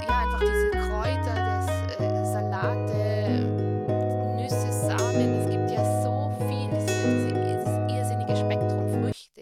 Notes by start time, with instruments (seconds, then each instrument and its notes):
0.09 sub bass B1, mandolin B4
0.41 mandolin G#4
0.72 sub bass B1, mandolin F#4
1.04 sub bass F#2, mandolin D#4
1.36 mandolin F#4
1.67 mandolin D#4
1.99 steel-string acoustic guitar G#2 F#4, sub bass G#2
2.62 sub bass G#2, steel-string acoustic guitar G#3 B4
2.93 sub bass G#2, steel-string acoustic guitar F#4
3.26 steel-string acoustic guitar D#3 B3
3.58 steel-string acoustic guitar F#4
3.88 sub bass G#2, steel-string acoustic guitar G#2 F#4
4.51 sub bass G#2, steel-string acoustic guitar G#3 B4
4.82 sub bass G#2, steel-string acoustic guitar D#4
4.98 steel-string acoustic guitar F#4
5.13 steel-string acoustic guitar D#3 B3
5.47 steel-string acoustic guitar F#4
5.77 steel-string acoustic guitar G#2 F#4, sub bass G#2
6.40 sub bass G#2, steel-string acoustic guitar G#3 B4
6.71 sub bass G#2, steel-string acoustic guitar D#4
6.87 steel-string acoustic guitar F#4
7.03 steel-string acoustic guitar D#3 B3
7.35 steel-string acoustic guitar F#4
7.65 steel-string acoustic guitar G#2 F#4, sub bass G#2
8.28 sub bass G#2, steel-string acoustic guitar G#3 B4
8.61 sub bass G#2, steel-string acoustic guitar F#4
8.93 steel-string acoustic guitar D#3 B3